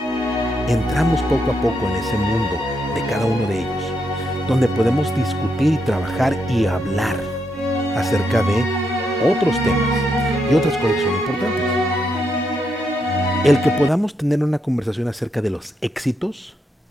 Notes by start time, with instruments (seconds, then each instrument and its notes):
Already playing: double bass section B1, cello section B2, viola section B3 D#4, violin section F#4 G#4 D#5
0.81 viola section B3 D#4, violin section F#4 G#4 F#5
1.67 double bass section C#2, cello section C#3, viola section A#3 C#4, violin section F#4 A#4 A#5
2.60 double bass section C#2, cello section C#3, viola section G#3 C#4, violin section F4 B4
3.06 violin section G#5
3.56 double bass section F#1, cello section F#2, viola section F#3 C#4, violin section F#4 A#4 F#5
4.59 violin section F#4
5.58 violin section A#4
6.55 violin section C#5
7.54 double bass section F#2, viola section A#3, cello section C#4, violin section C#5 F#5
7.77 violin section F#5
8.04 violin section A#5
8.30 violin section C#6
8.55 cello section F#4, violin section A#5
8.79 violin section F#5
9.02 violin section C#5
9.23 violin section F#5
9.47 double bass section C#2, cello section A#4, violin section A#5
9.68 violin section C#6
9.90 violin section A#5
10.14 violin section F#5
10.37 cello section G#4, violin section C#5
10.60 violin section F#5
10.83 violin section A#5
11.06 violin section C#6
11.28 double bass section F#2, viola section B3, cello section F#4, violin section B4 F#5
11.50 violin section D#5
11.71 violin section F#5
11.92 violin section B5
12.15 cello section D#4, violin section F#5
12.37 violin section D#5
12.58 violin section B4
12.79 violin section D#5
13.02 double bass section F#2, violin section F#5
13.23 violin section B5
13.46 violin section F#5
13.67 violin section D#5